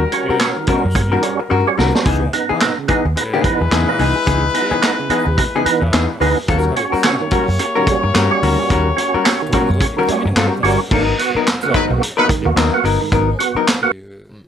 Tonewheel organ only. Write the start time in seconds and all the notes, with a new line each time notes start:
0.12 C#4 F#4
0.40 C#4 F#4
0.56 D#3
0.68 C#4 F#4
0.95 C#4 F#4
1.12 D#3
1.23 G3 C#4 F#4
1.67 G3 C#4 F#4
1.78 D#3
1.94 G3 C#4 F#4
2.06 C#3
2.33 B3 D#4
2.61 B3 D#4
2.78 C#3
2.88 B3 D#4
3.17 B3 D#4
3.34 C#3
3.44 E3 B3 D#4
3.72 C#3
3.88 E3 B3 D#4
4.00 B3 D#4
4.27 C#3
4.54 B3 D#4
4.82 B3 D#4
4.99 C#3
5.10 B3 D#4
5.38 B3 D#4
5.55 C#3
5.65 E3 B3 D#4
6.21 E3 B3 D#4
6.50 D#3
6.76 C#4 F#4
7.04 C#4 F#4
7.21 D#3
7.32 C#4 F#4
7.60 C#4 F#4
7.76 D#3
7.87 G3 C#4 F#4
8.31 G3 C#4 F#4
8.43 D#3
8.58 G3 C#4 F#4
8.70 D#3
8.97 C#4 F#4
9.24 C#4 F#4
9.42 D#3
9.53 C#4 F#4
9.80 C#4 F#4
9.97 D#3
10.08 G3 C#4 F#4
10.63 G3 C#4 F#4
10.91 G#2 D#3
11.19 B3 F#4
11.63 A#3 B3 F#4
11.74 G#2 D#3
11.90 A#3 B3 F#4
12.19 A#3 B3 F#4
12.29 G#2 D#3
12.45 A#3 B3 F#4
12.73 A#3 B3 F#4
13.01 G#2 D#3
13.12 G#2 D#3
13.39 B3 F#4
13.83 A#3 B3 F#4